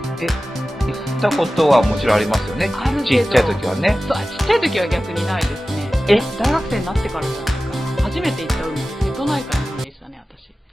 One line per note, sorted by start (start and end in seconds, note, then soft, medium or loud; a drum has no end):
0.00 1.04 C3 medium
0.00 0.14 C3 medium
0.00 1.04 G3 medium
0.00 1.04 C4 medium
0.00 1.04 E4 medium
0.00 1.80 E4 medium
0.00 0.78 G4 loud
0.00 1.80 G4 medium
0.00 1.04 C5 medium
0.00 1.82 D5 medium
0.00 closed hi-hat medium
0.00 riser medium
0.17 closed hi-hat medium
0.29 0.40 C2 medium
0.29 kick loud
0.29 clap loud
0.29 closed hi-hat medium
0.43 closed hi-hat medium
0.55 0.66 C3 medium
0.55 closed hi-hat medium
0.68 closed hi-hat medium
0.79 0.91 C2 medium
0.79 1.53 G4 medium
0.79 kick loud
0.79 closed hi-hat medium
0.94 closed hi-hat medium
1.07 1.27 C3 medium
1.07 1.29 C3 medium
1.07 1.29 G3 medium
1.07 1.29 C4 medium
1.07 1.29 E4 medium
1.07 1.29 C5 loud
1.07 closed hi-hat medium
1.19 closed hi-hat medium
1.32 1.42 C3 medium
1.32 1.42 G3 medium
1.32 1.42 C4 medium
1.32 1.42 E4 medium
1.32 1.42 C5 medium
1.32 clap loud
1.32 closed hi-hat medium
1.44 1.80 C3 medium
1.44 1.80 G3 medium
1.44 1.80 C4 medium
1.44 1.80 E4 medium
1.44 1.80 C5 medium
1.44 snare medium
1.44 closed hi-hat medium
1.57 snare medium
1.57 closed hi-hat medium
1.70 snare medium
1.70 closed hi-hat medium
1.82 2.04 G1 loud
1.82 3.60 G2 medium
1.82 3.60 G3 medium
1.82 5.90 G3 medium
1.82 3.60 B3 medium
1.82 3.60 D4 medium
1.82 9.84 G4 medium
1.82 3.60 B4 medium
1.82 5.90 B4 medium
1.82 2.36 D5 loud
1.82 3.87 D5 medium
1.82 kick loud
1.82 closed hi-hat medium
1.82 crash loud
1.82 tambourine soft
1.97 closed hi-hat medium
1.97 tambourine soft
2.09 2.20 G2 loud
2.09 open hi-hat loud
2.09 tambourine medium
2.22 closed hi-hat medium
2.22 tambourine soft
2.33 2.45 G1 medium
2.33 2.87 B4 medium
2.33 kick loud
2.33 clap loud
2.33 closed hi-hat medium
2.33 tambourine soft
2.47 closed hi-hat medium
2.47 tambourine soft
2.60 2.71 G2 medium
2.60 open hi-hat loud
2.60 tambourine medium
2.73 closed hi-hat medium
2.73 tambourine soft
2.85 2.96 G1 medium
2.85 3.09 A4 medium
2.85 kick loud
2.85 closed hi-hat medium
2.85 tambourine soft
2.99 closed hi-hat medium
2.99 tambourine soft
3.10 3.22 G2 loud
3.10 3.59 G4 medium
3.10 open hi-hat loud
3.10 tambourine medium
3.24 closed hi-hat medium
3.24 tambourine soft
3.37 3.58 G1 loud
3.37 kick loud
3.37 clap loud
3.37 closed hi-hat medium
3.37 tambourine soft
3.50 closed hi-hat medium
3.50 tambourine soft
3.63 3.84 G2 medium
3.63 3.86 G2 medium
3.63 3.86 G3 medium
3.63 3.86 B3 medium
3.63 3.86 D4 medium
3.63 3.86 B4 loud
3.63 open hi-hat medium
3.63 tambourine medium
3.76 closed hi-hat soft
3.76 tambourine soft
3.87 4.10 G1 loud
3.87 5.65 G2 medium
3.87 5.65 G3 medium
3.87 5.65 B3 medium
3.87 5.65 D4 medium
3.87 4.36 B4 loud
3.87 5.65 B4 medium
3.87 5.92 E5 medium
3.87 kick loud
3.87 closed hi-hat medium
3.87 tambourine soft
4.01 closed hi-hat medium
4.01 tambourine soft
4.14 4.25 G2 loud
4.14 open hi-hat loud
4.14 tambourine medium
4.27 closed hi-hat medium
4.27 tambourine soft
4.39 4.51 G1 medium
4.39 4.92 G4 medium
4.39 kick loud
4.39 clap loud
4.39 closed hi-hat medium
4.39 tambourine soft
4.53 closed hi-hat medium
4.53 tambourine soft
4.65 4.76 G2 medium
4.65 open hi-hat loud
4.65 tambourine medium
4.78 closed hi-hat medium
4.78 tambourine soft
4.90 5.02 G1 medium
4.90 5.17 A4 medium
4.90 kick loud
4.90 closed hi-hat medium
4.90 tambourine soft
5.04 closed hi-hat medium
5.04 tambourine soft
5.16 5.38 G2 medium
5.16 5.64 B4 medium
5.16 open hi-hat loud
5.16 tambourine medium
5.30 closed hi-hat medium
5.30 tambourine soft
5.42 5.53 G1 medium
5.42 kick loud
5.42 clap loud
5.42 closed hi-hat medium
5.42 tambourine soft
5.56 closed hi-hat medium
5.56 tambourine soft
5.67 5.89 G2 medium
5.67 5.91 C3 medium
5.67 5.91 G3 medium
5.67 5.91 B3 medium
5.67 5.91 D4 medium
5.67 5.91 B4 loud
5.67 open hi-hat medium
5.67 tambourine medium
5.81 closed hi-hat medium
5.81 tambourine soft
5.93 6.14 C2 loud
5.93 7.70 C3 medium
5.93 7.70 G3 medium
5.93 7.70 C4 medium
5.93 9.84 E4 medium
5.93 7.70 E4 medium
5.93 6.46 C5 loud
5.93 7.70 C5 medium
5.93 9.84 C5 medium
5.93 kick loud
5.93 closed hi-hat medium
5.93 tambourine soft
6.07 closed hi-hat medium
6.07 tambourine soft
6.19 6.30 C3 loud
6.19 open hi-hat loud
6.19 tambourine medium
6.32 closed hi-hat medium
6.32 tambourine soft
6.44 6.56 C2 medium
6.44 6.97 G4 medium
6.44 kick loud
6.44 clap loud
6.44 closed hi-hat medium
6.58 closed hi-hat medium
6.58 tambourine soft
6.70 6.81 C3 medium
6.70 open hi-hat medium
6.70 tambourine medium
6.84 closed hi-hat medium
6.84 tambourine soft
6.95 7.06 C2 loud
6.95 7.22 A4 medium
6.95 kick loud
6.95 closed hi-hat medium
6.95 tambourine soft
7.09 closed hi-hat medium
7.09 tambourine soft
7.21 7.32 C3 loud
7.21 7.69 G4 medium
7.21 open hi-hat loud
7.21 tambourine medium
7.35 closed hi-hat medium
7.35 tambourine soft
7.47 7.69 C2 loud
7.47 kick loud
7.47 clap loud
7.47 closed hi-hat medium
7.47 tambourine soft
7.60 closed hi-hat medium
7.60 tambourine soft
7.73 7.94 C3 medium
7.73 7.96 C3 loud
7.73 7.96 G3 medium
7.73 7.96 C4 medium
7.73 7.96 E4 medium
7.73 7.96 C5 loud
7.73 open hi-hat loud
7.73 tambourine medium
7.87 closed hi-hat medium
7.87 tambourine soft
7.98 8.20 C2 loud
7.98 9.25 C3 medium
7.98 9.25 G3 medium
7.98 9.25 C4 medium
7.98 9.25 E4 medium
7.98 8.51 C5 loud
7.98 9.25 C5 medium
7.98 kick loud
7.98 closed hi-hat medium
7.98 tambourine soft
8.12 closed hi-hat medium
8.12 tambourine soft
8.24 8.35 C3 loud
8.24 open hi-hat loud
8.24 tambourine medium
8.38 closed hi-hat medium
8.38 tambourine soft
8.49 8.60 C2 loud
8.49 9.02 A4 loud
8.49 kick loud
8.49 clap loud
8.49 closed hi-hat medium
8.49 tambourine soft
8.63 closed hi-hat medium
8.63 tambourine soft
8.76 8.86 C3 medium
8.76 open hi-hat loud
8.76 tambourine medium
8.89 closed hi-hat medium
8.89 tambourine soft
9.00 9.12 C2 loud
9.00 9.74 G4 medium
9.00 kick loud
9.00 closed hi-hat medium
9.00 tambourine soft
9.14 closed hi-hat medium
9.14 tambourine soft
9.27 9.37 C3 loud
9.27 9.50 C3 medium
9.27 9.50 G3 medium
9.27 9.50 C4 medium
9.27 9.50 E4 medium
9.27 9.50 C5 loud
9.27 open hi-hat loud
9.27 tambourine medium
9.40 closed hi-hat medium
9.40 tambourine soft
9.53 9.64 C2 loud
9.53 9.63 C3 medium
9.53 9.63 G3 medium
9.53 9.63 C4 medium
9.53 9.63 E4 medium
9.53 9.63 C5 medium
9.53 kick loud
9.53 clap loud
9.53 closed hi-hat medium
9.53 tambourine soft
9.65 9.84 C3 medium
9.65 9.84 G3 medium
9.65 9.84 C4 medium
9.65 9.84 E4 medium
9.65 9.84 C5 medium
9.65 closed hi-hat medium
9.65 tambourine soft
9.78 9.84 C3 loud
9.78 open hi-hat loud
9.78 tambourine medium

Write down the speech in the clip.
え、行ったことはもちろんありますよね？あるけど。ちっちゃい時はね。そう、あちっちゃい時は逆にないですね。え？大学生になってからじゃないかな。初めて行った海って瀬戸内海の海でしたね、私。